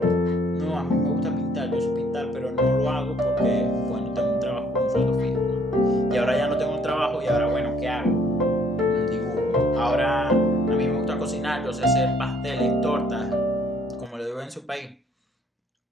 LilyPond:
<<
  \new Staff \with { instrumentName = "Felt piano" } { \time 3/4 \key c \dorian \tempo 4 = 78 a'2 bes'4 | c''8. d''16 ees''4 d''8. c''16 | bes'8 a'8 g'8 ees''16 d''16 ees''8 ees''8 | d''4. c''8 a'8. bes'16 |
c''8 d''8 c''8 a'8 r4 | f''4 ees''4 d''4 | }
  \new Staff \with { instrumentName = "Felt piano" } { \clef bass \time 3/4 \key c \dorian f,4 <d a c'>2 | c,4 <g bes c'>2 | c,4 <g bes c'>2 | d,4 <f a c'>2 |
d,4 <f a c'>2 | c,4 <g bes c'>2 | }
>>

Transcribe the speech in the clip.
No, a mí me gusta pintar, yo sé pintar, pero no lo hago porque, bueno, tengo un trabajo con un sueldo fijo, ¿no? Y ahora ya no tengo el trabajo y ahora, bueno, ¿qué hago? dibujo. Ahora a mí me gusta cocinar, yo sé hacer pasteles, tortas, como lo digo en su país